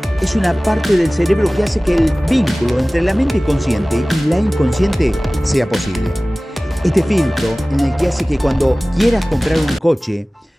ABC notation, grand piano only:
X:1
M:4/4
L:1/8
Q:"Swing 16ths" 1/4=147
K:Dphr
V:1 name="Grand piano"
d3 d3 d2- | d d4 c3 | A3 A3 A2- | A A4 A3 |
d3 d3 f2- | f a4 a3 |]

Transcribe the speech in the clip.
es una parte del cerebro que hace que el vínculo entre la mente consciente y la inconsciente sea posible. Este filtro en el que hace que cuando quieras comprar un coche,